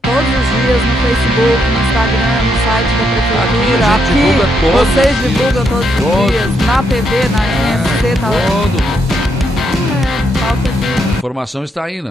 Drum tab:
CC |--------|--------|--------|--------|
HH |--------|--------|--------|--------|
SD |--------|--------|--------|--------|
BD |--------|--------|--------|--------|

CC |x-------|--------|--------|--------|
HH |-ooooooo|oooooooo|oooooooo|oooooooo|
SD |--o---o-|--o---o-|--o---o-|--o---o-|
BD |o--oo---|o--oo--o|---oo---|o--oo---|

CC |--------|
HH |oooooooo|
SD |--o---o-|
BD |o--oo---|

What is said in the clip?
todos os dias no Facebook, no Instagram, no site da prefeitura. Aqui a gente divulga todos vocês os dias. divulgam todos os Todos dias, os na dias. TV, na É, NSC, tá. Todo mundo. Então é falta de A informação está aí, né?